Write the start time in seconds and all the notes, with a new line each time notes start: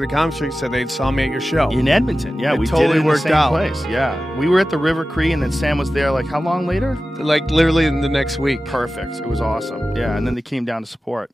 Already playing: A#1 D#3 G#3 A#3 C4 G4 A#4 G5 A#5 D#6
0.75 muted fingered electric bass stroke
1.03 G#1 C4 F4
1.27 D#4 G#4
1.54 A1 C4 G4
1.77 A#1 C#3 G#3 A#3 C4 F4 A#4 C#6
2.58 C#2
2.81 G#3 F4
3.09 C4 G#4
3.33 D#2 C#4 A#4
3.61 D#4 C5
3.84 C4 G#4
4.12 G#3 F4
4.89 muted fingered electric bass stroke
5.16 C#2
5.39 C#2 D#3 G#3 C4 C#4 F4 F5 D#6
6.71 G#1
7.46 C2 F6
9.02 C4 F4, muted fingered electric bass stroke
9.30 C#2 D#4 G#4
9.54 G4 C5
9.82 G1 D#4 G#4
10.05 G#1 D#3 G#3 A#3 C4 G4